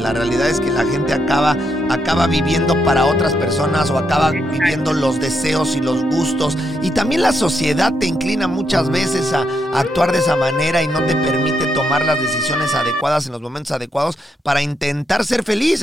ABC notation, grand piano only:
X:1
M:4/4
L:1/16
Q:1/4=55
K:Cm
V:1 name="Grand piano"
C,, E G, E C E G, E F,, E F, E G,, D F, D | C, E C E C E C E E, E C E C E C E | C,8 [E,CG]8 |]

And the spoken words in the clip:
La realidad es que la gente acaba, acaba viviendo para otras personas o acaba Exacto. viviendo los deseos y los gustos. Y también la sociedad te inclina muchas veces a, a actuar de esa manera y no te permite tomar las decisiones adecuadas en los momentos adecuados para intentar ser feliz